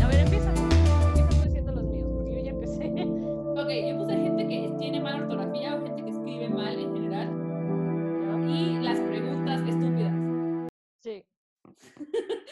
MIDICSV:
0, 0, Header, 1, 10, 480
1, 0, Start_track
1, 0, Tempo, 594059
1, 1173, Time_signature, 4, 2, 24, 8
1, 8636, End_track
2, 0, Start_track
2, 0, Title_t, "Soft synth lead"
2, 0, Program_c, 0, 80
2, 0, Note_on_c, 0, 76, 115
2, 693, Note_off_c, 0, 76, 0
2, 1171, Note_on_c, 0, 72, 86
2, 2100, Note_off_c, 0, 72, 0
2, 2127, Note_on_c, 0, 74, 99
2, 3085, Note_on_c, 0, 76, 116
2, 3097, Note_off_c, 0, 74, 0
2, 4049, Note_off_c, 0, 76, 0
2, 4052, Note_on_c, 0, 74, 89
2, 4740, Note_off_c, 0, 74, 0
2, 8636, End_track
3, 0, Start_track
3, 0, Title_t, "Synth texture"
3, 0, Program_c, 1, 99
3, 0, Note_on_c, 1, 74, 93
3, 1166, Note_off_c, 1, 74, 0
3, 1175, Note_on_c, 1, 74, 80
3, 7894, Note_off_c, 1, 74, 0
3, 8636, End_track
4, 0, Start_track
4, 0, Title_t, "Oud"
4, 0, Program_c, 2, 24
4, 0, Note_on_c, 2, 59, 84
4, 441, Note_off_c, 2, 59, 0
4, 448, Note_on_c, 2, 62, 68
4, 570, Note_off_c, 2, 62, 0
4, 577, Note_on_c, 2, 64, 73
4, 686, Note_off_c, 2, 64, 0
4, 689, Note_on_c, 2, 62, 84
4, 810, Note_off_c, 2, 62, 0
4, 815, Note_on_c, 2, 74, 78
4, 926, Note_off_c, 2, 74, 0
4, 8636, End_track
5, 0, Start_track
5, 0, Title_t, "Tine electric piano"
5, 0, Program_c, 3, 4
5, 0, Note_on_c, 3, 55, 80
5, 0, Note_on_c, 3, 59, 78
5, 0, Note_on_c, 3, 62, 79
5, 0, Note_on_c, 3, 64, 72
5, 0, Note_on_c, 3, 71, 88
5, 418, Note_off_c, 3, 55, 0
5, 422, Note_off_c, 3, 59, 0
5, 425, Note_off_c, 3, 62, 0
5, 430, Note_off_c, 3, 64, 0
5, 435, Note_off_c, 3, 71, 0
5, 450, Note_on_c, 3, 55, 82
5, 453, Note_on_c, 3, 59, 76
5, 457, Note_on_c, 3, 62, 72
5, 461, Note_on_c, 3, 64, 74
5, 465, Note_on_c, 3, 71, 86
5, 597, Note_off_c, 3, 55, 0
5, 599, Note_off_c, 3, 59, 0
5, 601, Note_off_c, 3, 62, 0
5, 603, Note_off_c, 3, 64, 0
5, 604, Note_off_c, 3, 71, 0
5, 1400, Note_on_c, 3, 53, 71
5, 1407, Note_on_c, 3, 60, 65
5, 1416, Note_on_c, 3, 62, 65
5, 1424, Note_on_c, 3, 64, 64
5, 1431, Note_on_c, 3, 69, 79
5, 2339, Note_off_c, 3, 53, 0
5, 2342, Note_off_c, 3, 60, 0
5, 2347, Note_off_c, 3, 62, 0
5, 2351, Note_off_c, 3, 64, 0
5, 2355, Note_off_c, 3, 69, 0
5, 2364, Note_on_c, 3, 53, 64
5, 2368, Note_on_c, 3, 60, 57
5, 2372, Note_on_c, 3, 62, 63
5, 2377, Note_on_c, 3, 64, 62
5, 2382, Note_on_c, 3, 69, 71
5, 2514, Note_off_c, 3, 53, 0
5, 2516, Note_off_c, 3, 60, 0
5, 2518, Note_off_c, 3, 62, 0
5, 2520, Note_off_c, 3, 64, 0
5, 2523, Note_off_c, 3, 69, 0
5, 3314, Note_on_c, 3, 53, 68
5, 3321, Note_on_c, 3, 60, 65
5, 3331, Note_on_c, 3, 62, 66
5, 3340, Note_on_c, 3, 64, 63
5, 3347, Note_on_c, 3, 69, 81
5, 4256, Note_off_c, 3, 53, 0
5, 4260, Note_off_c, 3, 60, 0
5, 4265, Note_off_c, 3, 62, 0
5, 4269, Note_off_c, 3, 64, 0
5, 4272, Note_off_c, 3, 69, 0
5, 4285, Note_on_c, 3, 53, 68
5, 4288, Note_on_c, 3, 60, 62
5, 4293, Note_on_c, 3, 62, 61
5, 4296, Note_on_c, 3, 64, 61
5, 4300, Note_on_c, 3, 69, 70
5, 4434, Note_off_c, 3, 53, 0
5, 4436, Note_off_c, 3, 60, 0
5, 4439, Note_off_c, 3, 62, 0
5, 4440, Note_off_c, 3, 64, 0
5, 4442, Note_off_c, 3, 69, 0
5, 5241, Note_on_c, 3, 55, 72
5, 5250, Note_on_c, 3, 59, 67
5, 5259, Note_on_c, 3, 62, 64
5, 5265, Note_on_c, 3, 64, 67
5, 5275, Note_on_c, 3, 67, 80
5, 6180, Note_off_c, 3, 55, 0
5, 6184, Note_off_c, 3, 59, 0
5, 6188, Note_off_c, 3, 62, 0
5, 6192, Note_off_c, 3, 64, 0
5, 6197, Note_off_c, 3, 67, 0
5, 6206, Note_on_c, 3, 55, 68
5, 6209, Note_on_c, 3, 59, 59
5, 6215, Note_on_c, 3, 62, 66
5, 6219, Note_on_c, 3, 64, 66
5, 6221, Note_on_c, 3, 67, 74
5, 6355, Note_off_c, 3, 55, 0
5, 6356, Note_off_c, 3, 59, 0
5, 6359, Note_off_c, 3, 62, 0
5, 6361, Note_off_c, 3, 64, 0
5, 6362, Note_off_c, 3, 67, 0
5, 7159, Note_on_c, 3, 55, 75
5, 7169, Note_on_c, 3, 59, 67
5, 7175, Note_on_c, 3, 62, 62
5, 7183, Note_on_c, 3, 64, 65
5, 7192, Note_on_c, 3, 67, 86
5, 7886, Note_off_c, 3, 55, 0
5, 7891, Note_off_c, 3, 59, 0
5, 7894, Note_off_c, 3, 62, 0
5, 7898, Note_off_c, 3, 64, 0
5, 7903, Note_off_c, 3, 67, 0
5, 8636, End_track
6, 0, Start_track
6, 0, Title_t, "Synth drone"
6, 0, Program_c, 4, 95
6, 0, Note_on_c, 4, 52, 88
6, 0, Note_on_c, 4, 59, 80
6, 0, Note_on_c, 4, 62, 98
6, 1142, Note_off_c, 4, 52, 0
6, 1142, Note_off_c, 4, 59, 0
6, 1156, Note_off_c, 4, 62, 0
6, 1174, Note_on_c, 4, 50, 76
6, 1174, Note_on_c, 4, 64, 86
6, 1177, Note_on_c, 4, 57, 74
6, 4981, Note_off_c, 4, 50, 0
6, 4983, Note_off_c, 4, 57, 0
6, 5021, Note_on_c, 4, 52, 81
6, 5022, Note_on_c, 4, 59, 72
6, 8636, Note_off_c, 4, 52, 0
6, 8636, Note_off_c, 4, 59, 0
6, 8636, Note_off_c, 4, 64, 0
6, 8636, End_track
7, 0, Start_track
7, 0, Title_t, "FM bass"
7, 0, Program_c, 5, 39
7, 102, Note_on_c, 5, 40, 95
7, 173, Note_off_c, 5, 40, 0
7, 577, Note_on_c, 5, 40, 87
7, 928, Note_off_c, 5, 40, 0
7, 933, Note_on_c, 5, 38, 90
7, 1012, Note_off_c, 5, 38, 0
7, 1057, Note_on_c, 5, 38, 84
7, 1131, Note_off_c, 5, 38, 0
7, 8636, End_track
8, 0, Start_track
8, 0, Title_t, "Impact"
8, 0, Program_c, 6, 103
8, 1173, Note_on_c, 6, 60, 63
8, 3093, Note_off_c, 6, 60, 0
8, 8636, End_track
9, 0, Start_track
9, 0, Title_t, "Udu"
9, 815, Note_on_c, 9, 64, 71
9, 896, Note_off_c, 9, 64, 0
9, 8636, End_track
10, 0, Start_track
10, 0, Title_t, "Drums"
10, 99, Note_on_c, 9, 46, 56
10, 101, Note_on_c, 9, 69, 33
10, 180, Note_off_c, 9, 46, 0
10, 182, Note_off_c, 9, 69, 0
10, 214, Note_on_c, 9, 36, 96
10, 214, Note_on_c, 9, 46, 50
10, 214, Note_on_c, 9, 64, 63
10, 216, Note_on_c, 9, 69, 44
10, 295, Note_off_c, 9, 36, 0
10, 295, Note_off_c, 9, 46, 0
10, 295, Note_off_c, 9, 64, 0
10, 297, Note_off_c, 9, 69, 0
10, 342, Note_on_c, 9, 69, 30
10, 423, Note_off_c, 9, 69, 0
10, 454, Note_on_c, 9, 69, 68
10, 534, Note_off_c, 9, 69, 0
10, 579, Note_on_c, 9, 39, 79
10, 579, Note_on_c, 9, 46, 59
10, 581, Note_on_c, 9, 69, 32
10, 660, Note_off_c, 9, 39, 0
10, 660, Note_off_c, 9, 46, 0
10, 662, Note_off_c, 9, 69, 0
10, 693, Note_on_c, 9, 46, 49
10, 695, Note_on_c, 9, 69, 45
10, 774, Note_off_c, 9, 46, 0
10, 776, Note_off_c, 9, 69, 0
10, 821, Note_on_c, 9, 69, 30
10, 901, Note_off_c, 9, 69, 0
10, 936, Note_on_c, 9, 69, 78
10, 1017, Note_off_c, 9, 69, 0
10, 1061, Note_on_c, 9, 46, 59
10, 1063, Note_on_c, 9, 69, 32
10, 1142, Note_off_c, 9, 46, 0
10, 1144, Note_off_c, 9, 69, 0
10, 8636, End_track
0, 0, End_of_file